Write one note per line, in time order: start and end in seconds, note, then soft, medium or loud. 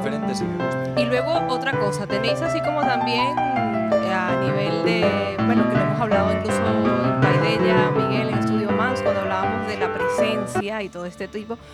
0.00 0.22 A3 medium
0.00 0.18 D5 medium
0.23 0.40 G3 medium
0.41 0.59 F3 medium
0.60 1.32 C3 medium
0.60 0.83 C5 medium
0.97 1.15 D5 medium
1.16 1.34 E5 medium
1.35 1.58 E3 medium
1.35 1.58 G5 medium
1.73 1.95 D3 medium
1.73 1.95 B4 medium
2.10 2.80 C3 medium
2.10 2.27 C5 medium
2.28 2.45 D5 medium
2.46 2.63 E5 loud
2.64 2.82 F5 medium
2.83 3.53 B2 medium
2.83 3.00 G5 medium
3.01 3.18 A5 medium
3.18 3.36 B5 medium
3.37 3.54 G5 medium
3.56 4.26 A2 medium
3.56 3.73 F5 medium
3.73 3.91 E5 medium
3.92 4.14 D5 medium
4.28 4.46 C3 medium
4.28 4.99 C5 medium
4.47 4.64 D3 medium
4.66 4.83 E3 medium
4.84 5.01 F3 medium
5.02 5.24 G2 medium
5.02 5.73 D5 medium
5.39 5.56 A2 loud
5.57 5.74 B2 loud
5.75 5.97 D3 medium
5.75 5.97 E5 medium
6.11 6.34 F#2 loud
6.11 6.34 D5 medium
6.48 6.66 G2 medium
6.48 7.19 C5 medium
6.66 6.84 A2 medium
6.85 7.02 B2 loud
7.04 7.21 C3 loud
7.22 7.39 D3 loud
7.22 7.29 B4 medium
7.30 7.37 C5 medium
7.38 7.58 E3 medium
7.38 7.45 B4 medium
7.46 7.53 C5 medium
7.54 7.61 B4 medium
7.59 7.76 F#3 loud
7.59 7.69 C5 medium
7.70 7.94 B4 medium
7.77 7.94 D3 medium
7.95 8.13 C3 medium
7.95 8.67 A4 medium
8.14 8.32 B2 medium
8.33 8.55 A2 medium
8.69 9.41 G2 medium
8.69 8.87 B4 medium
8.88 9.05 C5 medium
9.06 9.24 D5 medium
9.25 9.43 E5 medium
9.43 10.15 G2 medium
9.43 9.66 G4 medium
9.81 9.98 A4 medium
10.00 10.17 B4 medium
10.18 10.41 B2 medium
10.18 10.41 D5 medium
10.55 10.61 A2 medium
10.55 10.61 F#4 loud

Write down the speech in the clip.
diferentes y que gusten. Y luego otra cosa, tenéis así como también a nivel de, bueno, que lo hemos hablado incluso en Paidella, Miguel, en Estudio Más, cuando hablábamos de la presencia y todo este tipo,